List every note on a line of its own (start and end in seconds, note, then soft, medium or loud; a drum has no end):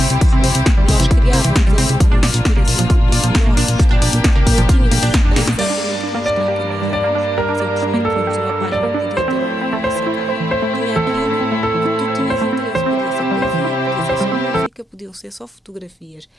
0.00 1.97 C3 medium
0.00 1.97 C4 medium
0.00 1.97 E4 medium
0.00 1.97 G4 medium
0.10 0.17 C2 medium
0.10 closed hi-hat medium
0.21 0.26 E3 medium
0.21 kick loud
0.21 closed hi-hat medium
0.33 0.40 C2 medium
0.33 0.37 C4 loud
0.44 0.51 C2 loud
0.44 0.46 C5 medium
0.44 open hi-hat loud
0.55 0.62 C2 medium
0.55 closed hi-hat medium
0.66 0.71 C4 medium
0.66 kick loud
0.66 snare loud
0.66 closed hi-hat medium
0.77 0.85 D2 medium
0.77 0.80 G3 loud
0.88 0.96 C2 loud
0.88 kick medium
0.88 open hi-hat medium
1.00 1.07 C2 medium
1.00 1.04 E3 medium
1.00 closed hi-hat medium
1.11 1.15 E4 medium
1.11 kick loud
1.11 closed hi-hat medium
1.22 1.29 C2 medium
1.33 1.40 C2 loud
1.33 1.36 C5 medium
1.33 open hi-hat loud
1.44 1.52 C2 medium
1.44 1.49 E3 medium
1.44 closed hi-hat medium
1.56 kick loud
1.56 snare loud
1.56 closed hi-hat medium
1.67 1.74 C2 medium
1.67 1.69 G3 loud
1.78 1.85 C2 loud
1.78 1.81 C4 loud
1.78 open hi-hat medium
1.89 1.96 C2 medium
1.89 closed hi-hat medium
2.00 2.05 F3 medium
2.00 5.55 A#3 medium
2.00 5.55 D4 medium
2.00 3.78 F4 medium
2.00 kick loud
2.00 closed hi-hat medium
2.12 2.19 A#1 medium
2.12 2.16 D4 loud
2.23 2.30 A#1 loud
2.23 2.25 D5 medium
2.23 snare medium
2.23 open hi-hat loud
2.34 2.41 A#1 medium
2.34 closed hi-hat medium
2.45 2.50 D4 medium
2.45 kick loud
2.45 snare loud
2.45 closed hi-hat medium
2.56 2.64 C2 medium
2.56 2.59 A#3 loud
2.68 2.75 A#1 loud
2.68 open hi-hat medium
2.79 2.86 A#1 medium
2.79 2.83 F3 medium
2.79 closed hi-hat medium
2.90 2.94 F4 medium
2.90 kick loud
2.90 closed hi-hat medium
3.01 3.08 A#1 medium
3.12 3.20 A#1 loud
3.12 3.15 D5 medium
3.12 open hi-hat loud
3.23 3.31 A#1 medium
3.23 3.28 F3 medium
3.23 closed hi-hat medium
3.35 kick loud
3.35 snare loud
3.35 closed hi-hat medium
3.46 3.53 A#1 medium
3.46 3.49 A#3 loud
3.57 3.64 A#1 loud
3.57 3.60 D4 loud
3.57 open hi-hat medium
3.68 3.76 A#1 medium
3.68 closed hi-hat medium
3.79 3.84 F3 medium
3.79 5.57 G4 medium
3.79 kick loud
3.79 closed hi-hat medium
3.91 3.98 A#1 medium
3.91 3.95 D4 loud
4.02 4.09 A#1 loud
4.02 4.05 D5 medium
4.02 open hi-hat loud
4.13 4.20 A#1 medium
4.13 closed hi-hat medium
4.24 4.29 D4 medium
4.24 kick loud
4.24 snare loud
4.24 closed hi-hat medium
4.35 4.43 C2 medium
4.35 4.38 A#3 loud
4.47 4.54 A#1 loud
4.47 kick medium
4.47 open hi-hat medium
4.58 4.65 A#1 medium
4.58 4.62 F3 medium
4.58 closed hi-hat medium
4.69 4.74 F4 medium
4.69 kick loud
4.69 closed hi-hat medium
4.80 4.87 A#1 medium
4.91 4.99 A#1 loud
4.91 4.94 A#3 medium
4.91 open hi-hat loud
5.03 5.10 A#1 medium
5.03 5.07 D4 loud
5.03 closed hi-hat medium
5.14 kick loud
5.14 snare loud
5.14 closed hi-hat medium
5.25 5.32 F1 medium
5.25 5.29 D4 medium
5.36 5.43 A#1 loud
5.36 5.41 A#3 loud
5.36 snare medium
5.36 open hi-hat medium
5.47 5.55 A#1 medium
5.47 snare medium
5.47 closed hi-hat medium
5.59 9.13 G2 medium
5.59 5.63 G3 medium
5.59 9.13 G3 medium
5.59 9.13 A#3 medium
5.59 9.13 D4 medium
5.59 6.17 D5 medium
5.59 crash medium
5.70 5.74 D4 medium
5.81 5.84 D5 medium
6.03 6.08 D4 medium
6.15 6.17 A#3 loud
6.26 6.84 D5 medium
6.37 6.41 G3 medium
6.48 6.53 G4 medium
6.70 6.73 D5 medium
6.82 6.86 G3 medium
6.93 7.35 D5 medium
7.04 7.07 A#3 loud
7.15 7.18 D4 medium
7.38 7.42 G3 medium
7.38 7.96 A#4 medium
7.49 7.53 D4 loud
7.60 7.63 D5 medium
7.82 7.87 D4 medium
7.94 7.96 A#3 loud
8.05 8.63 A4 medium
8.16 8.20 G3 medium
8.27 8.32 G4 medium
8.50 8.52 D5 medium
8.61 8.65 G3 medium
8.72 9.15 D5 medium
8.83 8.86 A#3 loud
8.94 8.97 D4 medium
9.17 12.71 A2 medium
9.17 9.21 E3 medium
9.17 12.71 A3 medium
9.17 12.71 C4 medium
9.17 12.71 E4 medium
9.17 9.75 C5 medium
9.28 9.32 C4 loud
9.39 9.42 C5 medium
9.62 9.66 C4 medium
9.73 9.75 A3 loud
9.84 10.42 C5 medium
9.95 10.00 E3 medium
10.06 10.11 E4 medium
10.29 10.31 C5 medium
10.40 10.44 E3 medium
10.51 10.94 C5 medium
10.62 10.65 A3 loud
10.73 10.76 C4 loud
10.96 11.00 E3 medium
10.96 11.54 A4 medium
11.07 11.12 C4 loud
11.18 11.21 C5 medium
11.41 11.45 C4 medium
11.52 11.55 A3 loud
11.63 12.21 A4 medium
11.74 11.79 E3 medium
11.85 11.90 E4 medium
12.08 12.11 C5 medium
12.19 12.23 E3 medium
12.30 12.73 C5 medium
12.41 12.44 A3 loud
12.53 12.55 C4 loud
12.75 14.66 C3 medium
12.75 12.79 E3 medium
12.75 14.66 C4 medium
12.75 14.66 E4 medium
12.75 14.66 G4 medium
12.75 13.33 C5 medium
12.86 12.91 C4 loud
12.97 13.00 C5 medium
13.20 13.24 C4 medium
13.31 13.34 G3 loud
13.42 14.00 C5 medium
13.53 13.58 E3 medium
13.65 13.69 E4 medium
13.87 13.90 C5 medium
13.98 14.03 E3 medium
14.09 14.52 C5 medium
14.21 14.23 G3 loud
14.32 14.34 C4 loud
14.54 14.59 E3 medium
14.54 14.66 A4 medium